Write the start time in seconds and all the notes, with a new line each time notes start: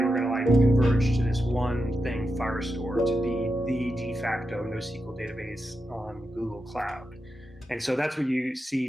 Already playing: A#2 C4 F4
0.46 A#1 F2 A#4
2.95 F4 A#4 C#5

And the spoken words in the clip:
were going to like converge to this one thing, Firestore, to be the de facto NoSQL database on Google Cloud. And so that's what you see